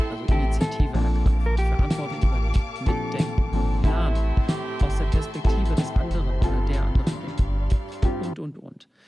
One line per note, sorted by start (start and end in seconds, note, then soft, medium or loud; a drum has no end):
0.00 0.28 A2 medium
0.00 0.29 G3 medium
0.00 0.14 C4 medium
0.00 0.30 C4 medium
0.00 0.14 E4 loud
0.00 0.25 E4 medium
0.00 0.30 E4 medium
0.00 0.14 A4 loud
0.00 0.31 A4 medium
0.00 0.92 A4 medium
0.00 0.92 E5 medium
0.00 0.92 G5 medium
0.00 0.92 C6 medium
0.28 0.59 A1 loud
0.28 0.79 A2 medium
0.28 0.79 G3 medium
0.28 0.80 C4 medium
0.28 0.56 C4 medium
0.28 0.80 E4 medium
0.28 0.56 E4 medium
0.28 0.59 G4 medium
0.28 0.56 A4 medium
0.28 0.80 A4 medium
0.28 kick loud
0.28 closed hi-hat medium
0.61 0.90 A4 medium
0.61 snare loud
0.61 closed hi-hat medium
0.61 tambourine medium
0.80 kick loud
0.93 1.23 A#1 loud
0.93 1.98 A#2 medium
0.93 1.99 F3 medium
0.93 3.82 A#3 medium
0.93 1.99 C4 medium
0.93 1.99 D4 medium
0.93 2.00 A4 medium
0.93 3.82 F5 medium
0.93 3.82 A5 medium
0.93 3.82 D6 loud
0.93 open hi-hat medium
1.26 1.74 A#1 loud
1.26 kick loud
1.26 closed hi-hat loud
1.46 1.57 A#4 medium
1.57 2.83 G4 medium
1.57 closed hi-hat medium
1.79 kick loud
1.90 snare loud
1.90 closed hi-hat loud
1.90 tambourine medium
2.11 snare soft
2.21 2.53 A1 medium
2.21 kick medium
2.21 closed hi-hat medium
2.54 kick medium
2.54 closed hi-hat loud
2.76 closed hi-hat medium
2.86 3.37 A#2 medium
2.86 3.37 F3 medium
2.86 3.37 C4 medium
2.86 3.38 D4 medium
2.86 3.38 G4 medium
2.86 3.81 A4 medium
2.86 kick loud
2.86 closed hi-hat medium
3.19 snare loud
3.19 closed hi-hat medium
3.19 tambourine medium
3.38 kick loud
3.52 3.81 G#1 medium
3.52 3.78 A#2 medium
3.52 3.78 F3 medium
3.52 3.78 C4 medium
3.52 3.79 D4 medium
3.52 3.79 A4 medium
3.52 open hi-hat medium
3.84 4.33 A1 loud
3.84 4.78 A2 medium
3.84 4.79 G3 medium
3.84 4.45 A3 loud
3.84 4.45 C4 loud
3.84 4.79 C4 medium
3.84 4.45 E4 loud
3.84 4.79 E4 medium
3.84 8.34 G4 medium
3.84 4.80 A4 medium
3.84 6.40 E5 medium
3.84 6.40 A5 medium
3.84 8.34 C6 medium
3.84 kick loud
3.84 closed hi-hat loud
4.15 closed hi-hat medium
4.37 kick loud
4.48 5.09 C4 loud
4.48 5.09 E4 loud
4.48 5.09 G4 loud
4.48 snare loud
4.48 closed hi-hat loud
4.48 tambourine medium
4.79 5.11 G1 medium
4.79 kick medium
4.79 closed hi-hat medium
5.12 5.30 C4 medium
5.12 5.30 E4 medium
5.12 5.30 A4 loud
5.12 kick medium
5.12 closed hi-hat loud
5.34 closed hi-hat medium
5.44 5.75 A1 medium
5.44 5.95 A2 medium
5.44 5.95 G3 medium
5.44 5.95 C4 medium
5.44 5.72 C4 medium
5.44 5.96 E4 medium
5.44 5.72 E4 medium
5.44 5.72 A4 medium
5.44 5.78 A4 loud
5.44 kick loud
5.44 closed hi-hat medium
5.65 closed hi-hat medium
5.77 5.98 E5 medium
5.77 5.98 G5 medium
5.77 snare loud
5.77 closed hi-hat loud
5.77 tambourine medium
5.96 6.28 C5 medium
5.96 6.29 E5 medium
5.96 kick loud
6.10 6.40 F#1 medium
6.10 closed hi-hat medium
6.29 6.42 A4 medium
6.29 6.60 C5 medium
6.41 6.91 G1 loud
6.41 7.36 G2 medium
6.41 7.36 G3 medium
6.41 7.36 C4 medium
6.41 7.37 F4 medium
6.41 7.37 A4 loud
6.41 8.34 D5 medium
6.41 8.34 F5 medium
6.41 kick loud
6.41 closed hi-hat loud
6.73 closed hi-hat medium
6.95 kick loud
7.07 snare loud
7.07 closed hi-hat loud
7.07 tambourine medium
7.27 snare soft
7.38 7.69 G1 loud
7.38 kick medium
7.38 closed hi-hat medium
7.70 kick medium
7.70 closed hi-hat loud
7.92 closed hi-hat medium
8.02 8.34 G2 medium
8.02 8.34 G3 medium
8.02 8.34 C4 medium
8.02 8.34 F4 medium
8.02 8.34 G4 loud
8.02 kick loud
8.02 closed hi-hat medium
8.23 closed hi-hat medium